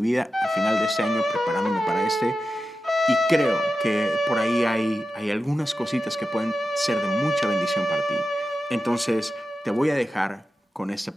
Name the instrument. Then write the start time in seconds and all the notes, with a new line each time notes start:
erhu
0.34 G5
0.45 E5
0.96 E5
1.05 D5
1.36 B4
1.66 A4
2.85 E5
3.40 E5
3.45 D5
3.78 D5
5.64 D5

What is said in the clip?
vida al final de este año preparándome para este y creo que por ahí hay, hay algunas cositas que pueden ser de mucha bendición para ti. Entonces te voy a dejar con esta